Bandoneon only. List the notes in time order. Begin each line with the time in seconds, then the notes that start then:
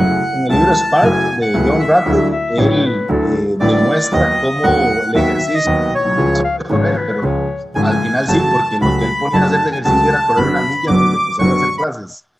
0.00 F#5
0.50 A5
1.02 G#5
1.42 F#5
1.80 E5
3.60 D5
4.13 D#5
4.63 F#5
5.16 E5
5.55 D#5
5.95 C#5
7.75 G#5
7.84 A5
7.90 G#5
8.28 A5
8.82 B5
9.33 A5
9.72 G#5
9.84 A5
10.37 B5
10.88 D6
11.39 C#6
11.78 B5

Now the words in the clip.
En el libro Spark de John Ratey, él eh, demuestra cómo el ejercicio, no solo de correr, pero al final sí, porque lo que él ponía a hacer de ejercicio era correr una milla antes de empezar a hacer clases.